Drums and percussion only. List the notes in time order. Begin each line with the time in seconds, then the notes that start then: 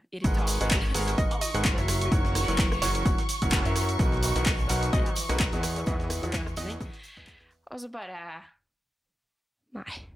0.24 kick, closed hi-hat, tambourine, shaker
0.37 snare, shaker
0.47 closed hi-hat, open hi-hat, tambourine, shaker
0.61 closed hi-hat, tambourine, shaker
0.71 kick, snare, clap, closed hi-hat, tambourine, shaker
0.85 tambourine, shaker
0.94 closed hi-hat, open hi-hat, tambourine, shaker
1.07 snare, closed hi-hat, tambourine, shaker
1.18 kick, closed hi-hat, tambourine, shaker
1.31 closed hi-hat, shaker
1.41 closed hi-hat, open hi-hat, tambourine, shaker
1.54 cross-stick, snare, closed hi-hat, tambourine, shaker
1.65 kick, snare, clap, closed hi-hat, shaker
1.78 snare, closed hi-hat, tambourine, shaker
1.88 cross-stick, closed hi-hat, open hi-hat, tambourine, shaker
2.01 closed hi-hat, tambourine, shaker
2.12 kick, closed hi-hat, tambourine, shaker
2.25 snare, shaker
2.35 cross-stick, closed hi-hat, open hi-hat, tambourine, shaker
2.48 closed hi-hat, tambourine, shaker
2.58 kick, snare, clap, closed hi-hat, tambourine, shaker
2.72 cross-stick, tambourine, shaker
2.82 closed hi-hat, open hi-hat, tambourine, shaker
2.95 snare, closed hi-hat, tambourine, shaker
3.05 kick, closed hi-hat, tambourine, shaker
3.18 snare, closed hi-hat, shaker
3.29 closed hi-hat, open hi-hat, tambourine, shaker
3.42 kick, closed hi-hat, tambourine, shaker
3.52 kick, snare, clap, closed hi-hat, tambourine, shaker
3.65 closed hi-hat, tambourine, shaker
3.76 cross-stick, closed hi-hat, open hi-hat, tambourine, shaker
3.89 closed hi-hat, tambourine, shaker
3.99 kick, closed hi-hat, tambourine, shaker
4.12 snare, shaker
4.23 closed hi-hat, open hi-hat, tambourine, shaker
4.36 closed hi-hat, tambourine, shaker
4.46 kick, snare, clap, closed hi-hat, tambourine, shaker
4.59 tambourine, shaker
4.69 closed hi-hat, open hi-hat, tambourine, shaker
4.83 snare, closed hi-hat, tambourine, shaker
4.93 kick, closed hi-hat, tambourine, shaker
5.06 closed hi-hat, shaker
5.16 closed hi-hat, open hi-hat, tambourine, shaker
5.29 cross-stick, snare, closed hi-hat, tambourine, shaker
5.40 kick, snare, clap, closed hi-hat, tambourine, shaker
5.52 snare, closed hi-hat, tambourine, shaker
5.63 cross-stick, closed hi-hat, open hi-hat, tambourine, shaker
5.76 closed hi-hat, tambourine, shaker
5.86 kick, closed hi-hat, tambourine, shaker
6.00 snare, shaker
6.10 cross-stick, closed hi-hat, open hi-hat, tambourine, shaker
6.23 closed hi-hat, tambourine, shaker
6.33 kick, snare, clap, closed hi-hat, tambourine, shaker
6.47 cross-stick, tambourine, shaker
6.56 closed hi-hat, open hi-hat, tambourine, shaker
6.70 snare, closed hi-hat, tambourine, shaker
6.80 kick, closed hi-hat, tambourine, shaker
6.93 snare, closed hi-hat, shaker
7.03 closed hi-hat, open hi-hat, tambourine, shaker
7.17 kick, closed hi-hat, shaker
7.27 kick, snare, clap, closed hi-hat, tambourine, shaker
7.40 closed hi-hat, tambourine, shaker
7.51 cross-stick, closed hi-hat, open hi-hat, tambourine, shaker
7.64 closed hi-hat, shaker